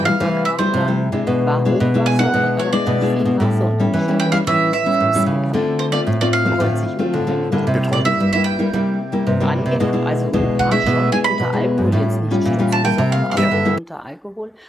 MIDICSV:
0, 0, Header, 1, 4, 480
1, 0, Start_track
1, 0, Tempo, 532387
1, 1148, Time_signature, 4, 2, 24, 8
1, 12433, End_track
2, 0, Start_track
2, 0, Title_t, "Mandolin"
2, 0, Program_c, 0, 25
2, 48, Note_on_c, 0, 77, 90
2, 403, Note_off_c, 0, 77, 0
2, 407, Note_on_c, 0, 76, 76
2, 452, Note_off_c, 0, 76, 0
2, 527, Note_on_c, 0, 72, 74
2, 871, Note_off_c, 0, 72, 0
2, 1857, Note_on_c, 0, 80, 89
2, 1971, Note_off_c, 0, 80, 0
2, 1974, Note_on_c, 0, 78, 91
2, 2339, Note_on_c, 0, 73, 68
2, 2353, Note_off_c, 0, 78, 0
2, 2454, Note_off_c, 0, 73, 0
2, 2457, Note_on_c, 0, 74, 74
2, 2798, Note_off_c, 0, 74, 0
2, 3783, Note_on_c, 0, 79, 88
2, 3891, Note_off_c, 0, 79, 0
2, 3894, Note_on_c, 0, 77, 88
2, 3939, Note_off_c, 0, 77, 0
2, 4032, Note_on_c, 0, 76, 90
2, 4255, Note_off_c, 0, 76, 0
2, 4266, Note_on_c, 0, 76, 75
2, 4715, Note_off_c, 0, 76, 0
2, 5221, Note_on_c, 0, 72, 67
2, 5266, Note_off_c, 0, 72, 0
2, 5339, Note_on_c, 0, 74, 88
2, 5406, Note_off_c, 0, 74, 0
2, 5600, Note_on_c, 0, 74, 81
2, 5645, Note_off_c, 0, 74, 0
2, 5708, Note_on_c, 0, 77, 93
2, 6635, Note_off_c, 0, 77, 0
2, 7147, Note_on_c, 0, 74, 71
2, 7192, Note_off_c, 0, 74, 0
2, 7259, Note_on_c, 0, 76, 86
2, 7489, Note_off_c, 0, 76, 0
2, 7507, Note_on_c, 0, 76, 82
2, 7608, Note_off_c, 0, 76, 0
2, 7612, Note_on_c, 0, 79, 89
2, 8546, Note_off_c, 0, 79, 0
2, 9550, Note_on_c, 0, 78, 75
2, 9657, Note_off_c, 0, 78, 0
2, 9661, Note_on_c, 0, 76, 72
2, 10000, Note_off_c, 0, 76, 0
2, 10027, Note_on_c, 0, 80, 78
2, 10072, Note_off_c, 0, 80, 0
2, 10137, Note_on_c, 0, 83, 99
2, 10478, Note_off_c, 0, 83, 0
2, 11472, Note_on_c, 0, 81, 92
2, 11579, Note_off_c, 0, 81, 0
2, 11583, Note_on_c, 0, 79, 82
2, 11827, Note_off_c, 0, 79, 0
2, 11830, Note_on_c, 0, 77, 71
2, 11994, Note_off_c, 0, 77, 0
2, 12005, Note_on_c, 0, 77, 54
2, 12050, Note_off_c, 0, 77, 0
2, 12054, Note_on_c, 0, 76, 74
2, 12394, Note_off_c, 0, 76, 0
2, 12433, End_track
3, 0, Start_track
3, 0, Title_t, "Nylon-string guitar"
3, 0, Program_c, 1, 24
3, 0, Note_on_c, 1, 48, 52
3, 52, Note_on_c, 1, 55, 64
3, 56, Note_on_c, 1, 57, 63
3, 60, Note_on_c, 1, 64, 66
3, 141, Note_off_c, 1, 55, 0
3, 143, Note_off_c, 1, 57, 0
3, 145, Note_off_c, 1, 64, 0
3, 161, Note_off_c, 1, 48, 0
3, 184, Note_on_c, 1, 48, 52
3, 188, Note_on_c, 1, 55, 54
3, 193, Note_on_c, 1, 57, 57
3, 194, Note_on_c, 1, 64, 59
3, 412, Note_off_c, 1, 55, 0
3, 413, Note_off_c, 1, 57, 0
3, 416, Note_off_c, 1, 64, 0
3, 528, Note_on_c, 1, 55, 66
3, 534, Note_on_c, 1, 57, 64
3, 536, Note_on_c, 1, 64, 70
3, 643, Note_off_c, 1, 48, 0
3, 660, Note_on_c, 1, 48, 53
3, 740, Note_off_c, 1, 55, 0
3, 741, Note_off_c, 1, 57, 0
3, 743, Note_off_c, 1, 64, 0
3, 791, Note_on_c, 1, 55, 53
3, 795, Note_on_c, 1, 57, 63
3, 795, Note_on_c, 1, 64, 58
3, 991, Note_off_c, 1, 55, 0
3, 992, Note_off_c, 1, 57, 0
3, 993, Note_off_c, 1, 64, 0
3, 1010, Note_on_c, 1, 56, 58
3, 1013, Note_on_c, 1, 62, 57
3, 1015, Note_on_c, 1, 64, 62
3, 1120, Note_off_c, 1, 48, 0
3, 1141, Note_on_c, 1, 47, 57
3, 1461, Note_off_c, 1, 56, 0
3, 1462, Note_off_c, 1, 62, 0
3, 1463, Note_off_c, 1, 64, 0
3, 1490, Note_on_c, 1, 56, 60
3, 1493, Note_on_c, 1, 62, 59
3, 1499, Note_on_c, 1, 64, 73
3, 1600, Note_off_c, 1, 47, 0
3, 1626, Note_on_c, 1, 47, 55
3, 1701, Note_off_c, 1, 56, 0
3, 1702, Note_off_c, 1, 62, 0
3, 1704, Note_off_c, 1, 64, 0
3, 1750, Note_on_c, 1, 56, 61
3, 1756, Note_on_c, 1, 62, 69
3, 1760, Note_on_c, 1, 64, 80
3, 1951, Note_off_c, 1, 56, 0
3, 1953, Note_off_c, 1, 62, 0
3, 1956, Note_off_c, 1, 64, 0
3, 1972, Note_on_c, 1, 56, 59
3, 1976, Note_on_c, 1, 62, 62
3, 1981, Note_on_c, 1, 64, 69
3, 2062, Note_off_c, 1, 56, 0
3, 2064, Note_off_c, 1, 62, 0
3, 2065, Note_off_c, 1, 64, 0
3, 2084, Note_off_c, 1, 47, 0
3, 2108, Note_on_c, 1, 47, 57
3, 2111, Note_on_c, 1, 56, 47
3, 2114, Note_on_c, 1, 62, 51
3, 2120, Note_on_c, 1, 64, 60
3, 2431, Note_off_c, 1, 56, 0
3, 2433, Note_off_c, 1, 62, 0
3, 2435, Note_off_c, 1, 64, 0
3, 2460, Note_on_c, 1, 56, 63
3, 2462, Note_on_c, 1, 62, 60
3, 2465, Note_on_c, 1, 64, 60
3, 2565, Note_off_c, 1, 47, 0
3, 2590, Note_on_c, 1, 47, 55
3, 2667, Note_off_c, 1, 56, 0
3, 2667, Note_off_c, 1, 62, 0
3, 2668, Note_off_c, 1, 64, 0
3, 2717, Note_on_c, 1, 56, 64
3, 2723, Note_on_c, 1, 62, 58
3, 2723, Note_on_c, 1, 64, 63
3, 3035, Note_off_c, 1, 56, 0
3, 3037, Note_off_c, 1, 62, 0
3, 3038, Note_off_c, 1, 64, 0
3, 3046, Note_off_c, 1, 47, 0
3, 3074, Note_on_c, 1, 45, 55
3, 3077, Note_on_c, 1, 55, 61
3, 3078, Note_on_c, 1, 61, 57
3, 3085, Note_on_c, 1, 64, 63
3, 3298, Note_off_c, 1, 55, 0
3, 3300, Note_off_c, 1, 61, 0
3, 3301, Note_off_c, 1, 64, 0
3, 3422, Note_on_c, 1, 55, 60
3, 3428, Note_on_c, 1, 61, 62
3, 3433, Note_on_c, 1, 64, 61
3, 3528, Note_off_c, 1, 45, 0
3, 3557, Note_on_c, 1, 52, 51
3, 3629, Note_off_c, 1, 55, 0
3, 3630, Note_off_c, 1, 61, 0
3, 3633, Note_off_c, 1, 64, 0
3, 3678, Note_on_c, 1, 55, 66
3, 3682, Note_on_c, 1, 61, 65
3, 3686, Note_on_c, 1, 64, 73
3, 3876, Note_off_c, 1, 55, 0
3, 3878, Note_off_c, 1, 61, 0
3, 3880, Note_off_c, 1, 64, 0
3, 3896, Note_on_c, 1, 55, 66
3, 3902, Note_on_c, 1, 61, 71
3, 3906, Note_on_c, 1, 64, 66
3, 3985, Note_off_c, 1, 55, 0
3, 3988, Note_off_c, 1, 61, 0
3, 3990, Note_off_c, 1, 64, 0
3, 4010, Note_off_c, 1, 52, 0
3, 4031, Note_on_c, 1, 45, 56
3, 4033, Note_on_c, 1, 55, 52
3, 4035, Note_on_c, 1, 61, 54
3, 4041, Note_on_c, 1, 64, 54
3, 4257, Note_off_c, 1, 55, 0
3, 4259, Note_off_c, 1, 61, 0
3, 4260, Note_off_c, 1, 64, 0
3, 4381, Note_on_c, 1, 55, 56
3, 4383, Note_on_c, 1, 61, 61
3, 4387, Note_on_c, 1, 64, 62
3, 4488, Note_off_c, 1, 45, 0
3, 4515, Note_on_c, 1, 52, 51
3, 4588, Note_off_c, 1, 55, 0
3, 4589, Note_off_c, 1, 61, 0
3, 4591, Note_off_c, 1, 64, 0
3, 4638, Note_on_c, 1, 55, 63
3, 4646, Note_on_c, 1, 61, 67
3, 4647, Note_on_c, 1, 64, 62
3, 4958, Note_off_c, 1, 55, 0
3, 4959, Note_off_c, 1, 61, 0
3, 4961, Note_off_c, 1, 64, 0
3, 4970, Note_off_c, 1, 52, 0
3, 4993, Note_on_c, 1, 50, 58
3, 4995, Note_on_c, 1, 57, 62
3, 5000, Note_on_c, 1, 65, 57
3, 5001, Note_on_c, 1, 60, 55
3, 5315, Note_off_c, 1, 57, 0
3, 5317, Note_off_c, 1, 60, 0
3, 5318, Note_off_c, 1, 65, 0
3, 5343, Note_on_c, 1, 57, 59
3, 5346, Note_on_c, 1, 60, 57
3, 5350, Note_on_c, 1, 65, 73
3, 5449, Note_off_c, 1, 50, 0
3, 5474, Note_on_c, 1, 45, 54
3, 5550, Note_off_c, 1, 57, 0
3, 5552, Note_off_c, 1, 60, 0
3, 5552, Note_off_c, 1, 65, 0
3, 5603, Note_on_c, 1, 57, 63
3, 5608, Note_on_c, 1, 60, 66
3, 5610, Note_on_c, 1, 65, 70
3, 5800, Note_off_c, 1, 57, 0
3, 5801, Note_off_c, 1, 60, 0
3, 5803, Note_off_c, 1, 65, 0
3, 5819, Note_on_c, 1, 57, 61
3, 5824, Note_on_c, 1, 60, 66
3, 5830, Note_on_c, 1, 65, 60
3, 5908, Note_off_c, 1, 57, 0
3, 5910, Note_off_c, 1, 60, 0
3, 5912, Note_off_c, 1, 65, 0
3, 5930, Note_off_c, 1, 45, 0
3, 5953, Note_on_c, 1, 50, 50
3, 5953, Note_on_c, 1, 57, 52
3, 5957, Note_on_c, 1, 60, 52
3, 5961, Note_on_c, 1, 65, 60
3, 6274, Note_off_c, 1, 57, 0
3, 6277, Note_off_c, 1, 60, 0
3, 6279, Note_off_c, 1, 65, 0
3, 6299, Note_on_c, 1, 57, 60
3, 6304, Note_on_c, 1, 60, 56
3, 6309, Note_on_c, 1, 65, 58
3, 6410, Note_off_c, 1, 50, 0
3, 6428, Note_on_c, 1, 45, 55
3, 6508, Note_off_c, 1, 57, 0
3, 6510, Note_off_c, 1, 60, 0
3, 6513, Note_off_c, 1, 65, 0
3, 6554, Note_on_c, 1, 57, 64
3, 6559, Note_on_c, 1, 60, 62
3, 6562, Note_on_c, 1, 65, 60
3, 6755, Note_off_c, 1, 57, 0
3, 6758, Note_off_c, 1, 60, 0
3, 6759, Note_off_c, 1, 65, 0
3, 6778, Note_on_c, 1, 55, 54
3, 6783, Note_on_c, 1, 58, 63
3, 6788, Note_on_c, 1, 64, 58
3, 6887, Note_off_c, 1, 45, 0
3, 6914, Note_on_c, 1, 48, 54
3, 7227, Note_off_c, 1, 55, 0
3, 7230, Note_off_c, 1, 58, 0
3, 7232, Note_off_c, 1, 64, 0
3, 7258, Note_on_c, 1, 55, 60
3, 7262, Note_on_c, 1, 58, 61
3, 7268, Note_on_c, 1, 64, 67
3, 7370, Note_off_c, 1, 48, 0
3, 7399, Note_on_c, 1, 43, 57
3, 7467, Note_off_c, 1, 55, 0
3, 7469, Note_off_c, 1, 58, 0
3, 7472, Note_off_c, 1, 64, 0
3, 7521, Note_on_c, 1, 55, 58
3, 7525, Note_on_c, 1, 58, 58
3, 7529, Note_on_c, 1, 64, 76
3, 7719, Note_off_c, 1, 55, 0
3, 7720, Note_off_c, 1, 58, 0
3, 7723, Note_off_c, 1, 64, 0
3, 7744, Note_on_c, 1, 55, 62
3, 7747, Note_on_c, 1, 58, 61
3, 7752, Note_on_c, 1, 64, 63
3, 7830, Note_off_c, 1, 55, 0
3, 7832, Note_off_c, 1, 58, 0
3, 7833, Note_off_c, 1, 64, 0
3, 7852, Note_off_c, 1, 43, 0
3, 7878, Note_on_c, 1, 48, 49
3, 7880, Note_on_c, 1, 58, 62
3, 7882, Note_on_c, 1, 55, 54
3, 7887, Note_on_c, 1, 64, 58
3, 8100, Note_off_c, 1, 55, 0
3, 8103, Note_off_c, 1, 58, 0
3, 8104, Note_off_c, 1, 64, 0
3, 8223, Note_on_c, 1, 55, 58
3, 8229, Note_on_c, 1, 58, 69
3, 8231, Note_on_c, 1, 64, 63
3, 8332, Note_off_c, 1, 48, 0
3, 8357, Note_on_c, 1, 43, 54
3, 8430, Note_off_c, 1, 55, 0
3, 8432, Note_off_c, 1, 58, 0
3, 8434, Note_off_c, 1, 64, 0
3, 8478, Note_on_c, 1, 55, 64
3, 8483, Note_on_c, 1, 58, 63
3, 8488, Note_on_c, 1, 64, 65
3, 8797, Note_off_c, 1, 55, 0
3, 8800, Note_off_c, 1, 58, 0
3, 8801, Note_off_c, 1, 64, 0
3, 8811, Note_off_c, 1, 43, 0
3, 8834, Note_on_c, 1, 47, 57
3, 8836, Note_on_c, 1, 56, 61
3, 8837, Note_on_c, 1, 62, 56
3, 8844, Note_on_c, 1, 64, 69
3, 8914, Note_off_c, 1, 56, 0
3, 8917, Note_off_c, 1, 62, 0
3, 8919, Note_off_c, 1, 64, 0
3, 8951, Note_on_c, 1, 56, 56
3, 8955, Note_on_c, 1, 62, 57
3, 8961, Note_on_c, 1, 64, 67
3, 9273, Note_off_c, 1, 56, 0
3, 9276, Note_off_c, 1, 62, 0
3, 9277, Note_off_c, 1, 64, 0
3, 9289, Note_off_c, 1, 47, 0
3, 9314, Note_on_c, 1, 47, 56
3, 9317, Note_on_c, 1, 56, 58
3, 9318, Note_on_c, 1, 62, 59
3, 9323, Note_on_c, 1, 64, 64
3, 9634, Note_off_c, 1, 56, 0
3, 9636, Note_off_c, 1, 62, 0
3, 9639, Note_off_c, 1, 64, 0
3, 9657, Note_on_c, 1, 56, 66
3, 9661, Note_on_c, 1, 62, 56
3, 9667, Note_on_c, 1, 64, 76
3, 9746, Note_off_c, 1, 56, 0
3, 9748, Note_off_c, 1, 62, 0
3, 9750, Note_off_c, 1, 64, 0
3, 9769, Note_off_c, 1, 47, 0
3, 9791, Note_on_c, 1, 47, 54
3, 9793, Note_on_c, 1, 56, 58
3, 9794, Note_on_c, 1, 62, 53
3, 9799, Note_on_c, 1, 64, 59
3, 9992, Note_off_c, 1, 56, 0
3, 9994, Note_off_c, 1, 62, 0
3, 9997, Note_off_c, 1, 64, 0
3, 10025, Note_on_c, 1, 56, 55
3, 10030, Note_on_c, 1, 62, 55
3, 10034, Note_on_c, 1, 64, 55
3, 10247, Note_off_c, 1, 47, 0
3, 10253, Note_off_c, 1, 56, 0
3, 10255, Note_off_c, 1, 62, 0
3, 10257, Note_off_c, 1, 64, 0
3, 10265, Note_on_c, 1, 47, 55
3, 10392, Note_on_c, 1, 56, 61
3, 10399, Note_on_c, 1, 62, 58
3, 10401, Note_on_c, 1, 64, 59
3, 10723, Note_off_c, 1, 47, 0
3, 10732, Note_off_c, 1, 56, 0
3, 10734, Note_off_c, 1, 62, 0
3, 10736, Note_off_c, 1, 64, 0
3, 10749, Note_on_c, 1, 45, 55
3, 10754, Note_on_c, 1, 55, 63
3, 10754, Note_on_c, 1, 61, 63
3, 10760, Note_on_c, 1, 65, 59
3, 10975, Note_off_c, 1, 55, 0
3, 10977, Note_off_c, 1, 61, 0
3, 10978, Note_off_c, 1, 65, 0
3, 11095, Note_on_c, 1, 55, 56
3, 11099, Note_on_c, 1, 61, 68
3, 11103, Note_on_c, 1, 65, 64
3, 11205, Note_off_c, 1, 45, 0
3, 11229, Note_on_c, 1, 52, 61
3, 11303, Note_off_c, 1, 55, 0
3, 11306, Note_off_c, 1, 61, 0
3, 11306, Note_off_c, 1, 65, 0
3, 11348, Note_on_c, 1, 55, 64
3, 11354, Note_on_c, 1, 61, 66
3, 11357, Note_on_c, 1, 65, 77
3, 11550, Note_off_c, 1, 55, 0
3, 11551, Note_off_c, 1, 61, 0
3, 11554, Note_off_c, 1, 65, 0
3, 11575, Note_on_c, 1, 55, 62
3, 11578, Note_on_c, 1, 58, 61
3, 11581, Note_on_c, 1, 64, 71
3, 11684, Note_off_c, 1, 52, 0
3, 11707, Note_on_c, 1, 48, 59
3, 12022, Note_off_c, 1, 55, 0
3, 12023, Note_off_c, 1, 58, 0
3, 12025, Note_off_c, 1, 64, 0
3, 12053, Note_on_c, 1, 55, 58
3, 12061, Note_on_c, 1, 58, 56
3, 12062, Note_on_c, 1, 64, 59
3, 12162, Note_off_c, 1, 48, 0
3, 12189, Note_on_c, 1, 43, 46
3, 12262, Note_off_c, 1, 55, 0
3, 12263, Note_off_c, 1, 58, 0
3, 12265, Note_off_c, 1, 64, 0
3, 12308, Note_on_c, 1, 55, 59
3, 12313, Note_on_c, 1, 58, 64
3, 12318, Note_on_c, 1, 64, 69
3, 12433, Note_off_c, 1, 43, 0
3, 12433, Note_off_c, 1, 55, 0
3, 12433, Note_off_c, 1, 58, 0
3, 12433, Note_off_c, 1, 64, 0
3, 12433, End_track
4, 0, Start_track
4, 0, Title_t, "Nylon-string guitar"
4, 0, Program_c, 2, 24
4, 0, Note_on_c, 2, 52, 90
4, 113, Note_off_c, 2, 52, 0
4, 183, Note_on_c, 2, 52, 100
4, 389, Note_off_c, 2, 52, 0
4, 1013, Note_on_c, 2, 48, 69
4, 1121, Note_off_c, 2, 48, 0
4, 2934, Note_on_c, 2, 47, 79
4, 3043, Note_off_c, 2, 47, 0
4, 4029, Note_on_c, 2, 52, 96
4, 4234, Note_off_c, 2, 52, 0
4, 4511, Note_on_c, 2, 45, 71
4, 4727, Note_off_c, 2, 45, 0
4, 4745, Note_on_c, 2, 49, 78
4, 4964, Note_off_c, 2, 49, 0
4, 5951, Note_on_c, 2, 45, 96
4, 6156, Note_off_c, 2, 45, 0
4, 6433, Note_on_c, 2, 50, 83
4, 6739, Note_off_c, 2, 50, 0
4, 6782, Note_on_c, 2, 50, 73
4, 6889, Note_off_c, 2, 50, 0
4, 7396, Note_on_c, 2, 55, 88
4, 7803, Note_off_c, 2, 55, 0
4, 8354, Note_on_c, 2, 48, 87
4, 8659, Note_off_c, 2, 48, 0
4, 8706, Note_on_c, 2, 48, 74
4, 8811, Note_off_c, 2, 48, 0
4, 10619, Note_on_c, 2, 44, 70
4, 10725, Note_off_c, 2, 44, 0
4, 11229, Note_on_c, 2, 46, 92
4, 11636, Note_off_c, 2, 46, 0
4, 12184, Note_on_c, 2, 50, 81
4, 12400, Note_off_c, 2, 50, 0
4, 12433, End_track
0, 0, End_of_file